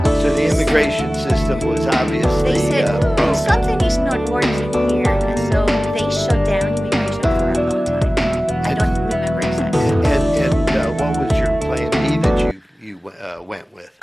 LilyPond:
<<
  \new Staff \with { instrumentName = "Soft synth lead" } { \time 4/4 \key d \major \tempo 4 = 96 d''8. e''8. fis''8 e''8 a'4 r8 | d''8. e''8. fis''8 e''8 a'4 r8 | bes'8. d''16 d''8. e''16 d''4. r8 | d''8. e''8. fis''8 fis''8 e''4 r8 |
d''8. e''8. fis''8 e''8 a'4 r8 | }
  \new Staff \with { instrumentName = "FM electric piano" } { \time 4/4 \key d \major <d' e' a' e''>2.~ <d' e' a' e''>8 <b fis' a' d''>8~ | <b fis' a' d''>2.~ <b fis' a' d''>8 <b fis' a' d''>8 | <bes g' d'' a''>2.~ <bes g' d'' a''>8 <b e' fis' e''>8~ | <b e' fis' e''>2.~ <b e' fis' e''>8 <b e' fis' a'>8 |
<d' e' a' e''>2.~ <d' e' a' e''>8 <b fis' a' d''>8 | }
  \new Staff \with { instrumentName = "Ambient pad" } { \time 4/4 \key d \major << { <e e'>2.~ <e e'>8 <b fis'>8~ | <b fis'>1 | <bes g'>2.~ <bes g'>8 <fis b fis'>8~ | <fis b fis'>1 |
<a e'>2.~ <a e'>8 <b fis'>8 | } \\ { d1~ | d1~ | d2.~ d8 e8~ | e1 |
d1 | } >> }
  \new Staff \with { instrumentName = "Clean electric guitar" } { \time 4/4 \key d \major <a a'>8 a8 a'8 e'8 a8 e'8 a8 fis8 | <fis a'>8 b8 a'8 d'8 b8 d'8 b8 d'8 | <g a'>8 bes8 a'8 d'8 bes8 d'8 bes8 fis8 | <fis e'>8 fis8 e'8 b8 fis8 b8 fis8 b8 |
<a a'>8 a8 a'8 e'8 a8 e'8 a8 fis8 | }
  \new Staff \with { instrumentName = "Fretless electric bass" } { \clef bass \time 4/4 \key d \major d,8 d,8 d,8 d,8 d,8 d,8 d,8 d,8~ | d,8 d,8 d,8 d,8 d,8 d,8 d,8 d,8 | g,,8 g,,8 g,,8 g,,8 g,,8 g,,8 g,,8 e,,8~ | e,,8 e,,8 e,,8 e,,8 e,,8 e,,8 e,,8 e,,8 |
d,8 d,8 d,8 d,8 d,8 d,8 d,8 d,8 | }
  \new DrumStaff \with { instrumentName = "Drums" } \drummode { \time 4/4 <cymc hh bd>16 hh16 hh16 <hh bd>16 <hh sn>16 hh16 hh16 hh16 <hh bd>16 hh16 hh16 hh16 <hh sn>16 hh16 <hh bd>16 hh16 | hh16 hh16 hh16 <hh bd>16 <hh sn>16 hh16 <hh bd>16 hh16 <hh bd>16 hh16 hh16 hh16 <hh sn>16 hh16 hh16 hh16 | <hh bd>16 hh16 hh16 <hh bd>16 <hh sn>16 hh16 hh16 hh16 <hh bd>16 hh16 hh16 hh16 <hh sn>16 hh16 <hh bd>16 hh16 | hh16 hh16 hh16 <hh bd>16 <hh sn>16 hh16 hh16 hh16 <hh bd>16 hh16 hh16 hh16 <hh sn>16 <hh tommh>16 <hho toml>16 <hh tomfh>16 |
<cymc bd>16 hh16 hh16 <hh bd>16 <hh sn>16 hh16 hh16 hh16 <hh bd>16 hh16 hh16 hh16 <hh sn>16 hh16 <hh bd>16 hh16 | }
>>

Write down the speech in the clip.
so the immigration system was obviously They said, uh, "Hmm, broken. something is not working here. So they shut down immigration for a long time. I don't remember exactly. And and, and uh, what was your plan B that you you uh, went with?